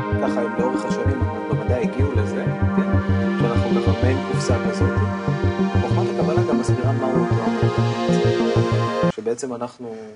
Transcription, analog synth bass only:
0.12 G#2
0.27 D#4
0.59 G3
0.74 D#4
0.90 G3
1.05 G2
1.21 G2
1.52 D3
1.68 G2
1.83 G3
1.99 G2
2.15 G2
2.46 D3
2.62 G2
2.77 G3
2.93 G2
3.09 G2
3.40 D3
3.55 G2
3.71 G3
3.86 G2
4.02 G2
4.33 D3
4.49 G2
4.65 G3
4.80 G2
4.96 G2
5.27 D3
5.43 G2
5.59 G3
5.74 G2
5.90 A#2
6.21 F3
6.37 A#2
6.52 A#3
6.68 A#2
6.84 A#2
7.15 F3
7.30 A#2
7.46 A#3
7.62 A#2
7.77 A#2
8.09 F3
8.24 A#2
8.40 A#3
8.56 A#2
8.71 A#2
9.03 F3

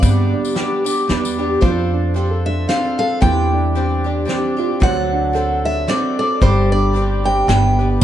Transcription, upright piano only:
0.03 B3
0.33 D4
0.56 G4
0.86 D4
1.09 B3
1.39 D4
1.62 F3
1.93 D4
2.15 G4
2.31 A4
2.46 D4
2.69 C4
2.99 A4
3.23 E3
3.54 D4
3.76 G4
4.06 D4
4.29 C4
4.59 F4
4.71 G4
4.83 F#3
5.13 D4
5.35 A4
5.66 D4
5.89 C4
6.19 A4
6.42 G3
6.73 D4
6.94 G4
7.26 D4
7.48 B3
7.79 G4

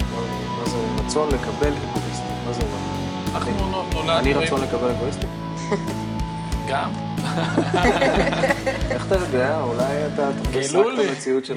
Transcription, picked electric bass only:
0.00 B1
0.66 B1
1.30 D#2
1.63 F#1
1.96 B1
2.29 B1
2.61 F#1
3.26 F#1
3.92 A1
4.24 C#2
4.57 F#1
4.90 G#1
5.22 A1
5.55 A1
5.87 A1
6.19 A1
6.52 A1
6.84 A1
7.17 A1
7.50 A1
7.83 A1
8.15 A1
8.48 A1
8.81 A1
9.13 A1
9.47 A1
9.79 A1
10.13 A1
10.45 B1

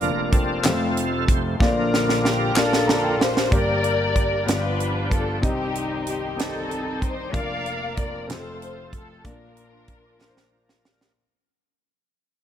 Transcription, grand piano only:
Already playing: F1 F2 A#3 D4 F4 D5
0.64 F1 F2 A3 C4 F4 C5
1.60 A#1 A#2 A#3 D4 F4 D5
2.56 A#3 D4 F4 D5
2.88 A#5
3.04 G5
3.20 F5
3.49 G1 G2 A#3 D4 G4 D5
4.47 G1 G2 B3 F4 G4 D5
5.41 C2 C3 C4 D#4 G4 D#5
6.37 C4 D#4 G4 D#5
7.31 F1 F2 A#3 D4 F4 D5
8.27 F1 F2 A3 C4 F4 C5
9.24 A#1 A#2 A#3 D4 F4 D5
10.19 A#3 D4 F4 A#4
10.28 C5

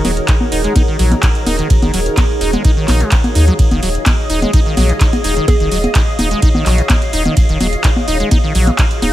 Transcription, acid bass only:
0.05 F#3
0.29 D#4
0.52 D#4
0.64 G#3
0.76 D#4
0.88 D#3
0.99 F#3
1.12 D#3
1.23 D#4
1.47 D#4
1.59 D#3
1.83 D#3
1.94 F#3
2.17 D#4
2.41 D#4
2.53 G#3
2.65 D#4
2.77 D#3
2.88 D#4
3.01 G#3
3.12 C#4
3.35 D#4
3.48 F#3
3.71 D#3
3.83 F#3
4.06 D#4
4.30 D#4
4.42 G#3
4.53 D#4
4.66 D#3
4.77 F#3
4.90 D#3
5.01 D#4
5.24 D#4
5.37 D#3
5.60 D#3
5.72 F#3
5.95 D#4
6.19 D#4
6.31 G#3
6.43 D#4
6.55 D#3
6.66 F#3
6.78 D#3
6.90 D#4
7.13 D#4
7.26 D#3
7.49 D#3
7.61 F#3
7.84 D#4
8.08 D#4
8.20 G#3
8.31 D#4
8.44 D#3
8.55 F#3
8.68 D#3
8.79 D#4
9.02 D#4

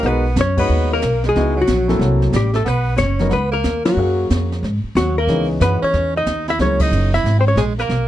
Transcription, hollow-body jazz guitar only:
0.06 B4
0.41 C#5
0.59 B4
0.93 A#4
1.29 G#4
1.62 F#4
2.36 G4
2.56 A4
2.68 B4
2.98 C#5
3.33 B4
3.53 A#4
3.86 F#4
4.97 F#4
5.18 A#4
5.62 B4
5.84 C#5
6.17 D#5
6.50 E5
6.62 C#5
6.81 D#5
7.14 E5
7.41 C5
7.48 C#5
7.58 G#4
7.80 A#4

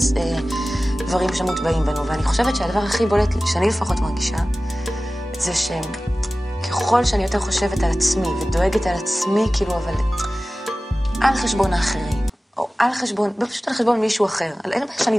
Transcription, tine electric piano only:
0.00 B3 C4 D4
0.05 G4
3.87 A3 B3
3.91 D4 F#4
7.74 A3 C4 E4
7.80 F#4
11.12 A3 B3 D4
11.18 F#4

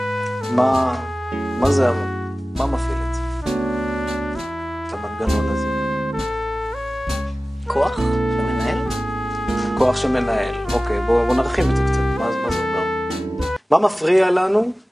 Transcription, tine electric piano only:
1.32 F#3 A3 C#4 E4 G#4
3.46 A3 B3 D4 F#4 C#5
5.27 G#3 C4 D4 E4 G4
7.97 A3 B3 C#4 E4 A4
9.48 G#3 A#3 D4 F4 A#4
11.58 G3 C4 D4 E4 A#4
13.10 F#3 C#4 D4 E4 A4

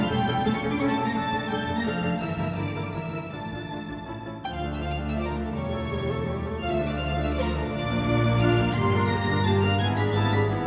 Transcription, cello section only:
0.01 F3
0.10 G3
0.44 A3
0.53 C#4
0.70 D4
0.79 C#4
0.88 A3
1.05 A#3
1.14 A3
1.49 G3
1.58 A3
1.76 A#3
1.85 F3
2.20 E3
2.56 D3
2.93 E3
3.32 A3
4.45 D2
5.53 E2
6.62 D2
7.70 A#2
8.75 G2
9.80 G#2

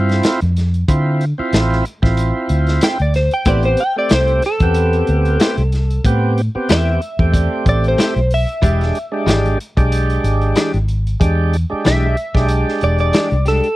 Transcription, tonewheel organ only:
Already playing: C4 E4 F4
0.88 C4 E4 F4
1.38 C4 E4 F4
2.02 C4 E4 F4
3.47 B3 C4 G4
3.96 A3 C4 G4
4.62 B3 C4 G4
6.05 B3 C4 G4
6.55 B3 C4 G4
7.19 A3 C4 G4
8.62 G#3 D4 G4
9.12 G#3 D4 G4
9.77 G#3 D4 G4
11.20 G#3 D4 G4
11.70 G#3 D4 G4
12.34 G#3 D4 G4

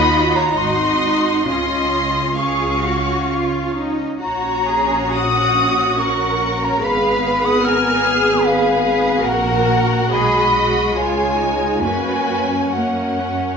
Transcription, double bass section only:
Already playing: D#2
0.58 G#1
1.47 C#2
4.22 A#1
6.84 G#1
9.23 A#1
10.12 B1
10.96 C#2
11.82 F#2

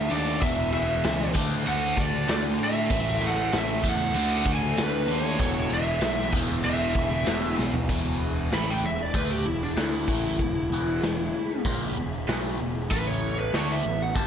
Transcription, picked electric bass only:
0.11 D#2
0.42 E1
0.74 E1
1.05 C#2
1.35 D2
1.68 D2
1.97 D2
2.29 D2
2.60 A2
2.90 A1
3.22 A1
3.53 A1
3.84 E2
4.14 D2
4.45 D2
4.77 D2
5.09 D#2
5.39 E1
5.70 E1
6.01 B1
6.33 E1
6.64 E1
6.95 E1
7.27 E1
7.59 B1
7.89 E1
8.52 A1
8.82 E1
9.14 D2
9.45 E1
9.77 D2
10.08 A1
10.39 E1
10.70 E1
11.02 E1
11.65 A#1
11.97 E1
12.28 B1
12.60 E1
12.91 A1
13.53 D2
13.85 A1
14.15 G1

